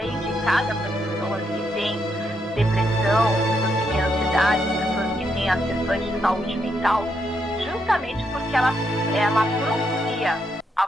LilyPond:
<<
  \new Staff \with { instrumentName = "Violin section" } { \time 6/8 \key a \major \tempo 4. = 45 gis''4 d''8 e''4. | a''4. fis''4. | e''4 d''8 e''4. | a''4. fis''4 e''8 | }
  \new Staff \with { instrumentName = "Violin section" } { \time 6/8 \key a \major b'2. | <a' cis''>2. | <e' b'>4. e'8 gis'8 fis'8 | <e' a'>2. | }
  \new Staff \with { instrumentName = "Viola section" } { \time 6/8 \key a \major <e e'>2. | <e e'>4. <fis d'>4. | <gis b>2~ <gis b>8. r16 | <e cis'>2. | }
  \new Staff \with { instrumentName = "Cello section" } { \clef bass \time 6/8 \key a \major gis,2. | a,4. d,4. | e,2~ e,8. r16 | a,2. | }
  \new Staff \with { instrumentName = "Double bass section" } { \clef bass \time 6/8 \key a \major gis,,4 r2 | a,,4 r8 d,4 r8 | e,,4 r2 | a,,4 r2 | }
>>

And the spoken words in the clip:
é indicada para as pessoas que têm depressão, as pessoas que têm ansiedade, as pessoas que têm as questões de saúde mental, justamente porque ela, ela propicia a